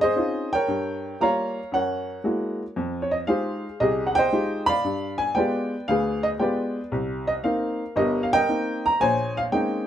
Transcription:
0.01 G#4 C5 D#5
0.16 C4 C#4 D#4 F4
0.53 A#4 C#5 G5
0.68 G2
1.20 G3 A#3 F4 C#5 F5 A#5
1.72 F#2 A#4 C#5 F#5
2.24 G#3 A#3 E4 F#4
2.76 F2
3.02 C#5
3.11 D#5
3.27 G#3 D#4 F4 G4 G#4 C5 F5
3.80 C2 G4 G#4 D#5
4.07 F#5
4.15 C5 D#5 G5
4.33 G#3 D#4 F4 G4
4.66 D5 F5 B5
4.84 G2
5.18 G#5
5.35 G#3 B3 F4 G4 B4 D5 G5
5.88 D2 G#4 B4 F5
6.23 D#5
6.39 G#3 B3 F4 G4 B4 D5 G5
6.92 C2
7.27 D#5
7.44 A#3 C4 D#4 A#4 F5
7.96 G1 G2 G4 A#4 D#5
8.23 F5
8.33 A#4 D#5 G5
8.48 A#3 C4 D#4
8.86 A#5
9.00 A#1 C5 C#5 G#5
9.37 F5
9.52 G#3 A#3 C4 C#4 D#4 G5

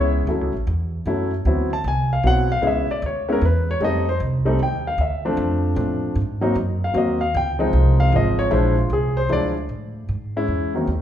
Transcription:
Already playing: C#2 G#3 B3 C#4 E4
0.27 D2 F#3 A3 C#4 E4
0.41 C#2
0.54 A1
0.67 E2
1.05 F#2 F#3 A3 C#4 E4
1.45 D2 F#3 B3 C4 E4
1.73 A5
1.84 C2 G#5
2.13 F5
2.23 B1 F#3 B3 C4 E4 F#5
2.52 F5
2.62 C#2 G#3 B3 C#4 E4 D#5
2.67 E5
2.89 D5, muted upright bass stroke
3.02 D2
3.06 C#5
3.28 G#3 B3 C#4 E4
3.32 A#4
3.41 E2 B4
3.71 C#5
3.80 F2 G3 A3 C4 D#4
3.85 D#5
4.09 C5
4.20 C2
4.45 G3 A3 C4 D#4
4.59 D#2 G5
4.87 F5
4.98 D2 E5
5.25 F3 A3 C4 D4
5.37 F2
5.76 A2 F3 A3 C4 D4
6.15 G#2
6.41 F#3 A#3 C4 D#4
6.55 F#2
6.84 F5
6.94 D#2 F#3 A#3 C4 F#4
6.98 D#5
7.21 F5
7.34 C#2 G5
7.59 F3 G#3 C4 D#4
7.73 C2
8.00 F5
8.12 G#1 F3 G#3 C4 F4 D#5
8.39 C#5
8.51 A#1 F3 G#3 D4 E4 C5
8.77 F4
8.90 C2 G#4
9.17 C5
9.29 D2 F3 G#3 D4 E4 D5
9.69 A2
10.09 G#2
10.36 G#3 C#4 E4
10.48 E2
10.75 D#3 F#3 A#3 C4 D#4
10.87 D#2

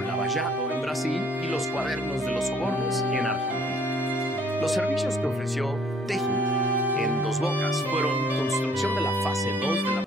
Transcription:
Already playing: G4
0.04 B2 G4 G5
0.69 D#4 D#5
0.89 C3 D#4 F4 G4 F5
1.78 C2
2.21 D#4 D#5
2.62 B2 D4 G4 G5
3.48 C3 D#4 F4 G4 F5
4.38 G#2 D#4 D#5
5.25 A#2
6.08 B2 F4 G4 G5
6.98 D3
7.43 D5 D6
7.84 C3 D#4 G4 C5 C6
8.30 D5 D6
8.52 C5 C6
8.72 G2 D4 G4 B4 B5
9.62 G3 D5 D6
9.85 C5 C6

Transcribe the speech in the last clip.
Lavallato en Brasil y los cuadernos de los sobornos en Argentina. Los servicios que ofreció Techint en Dos Bocas fueron construcción de la fase 2 de la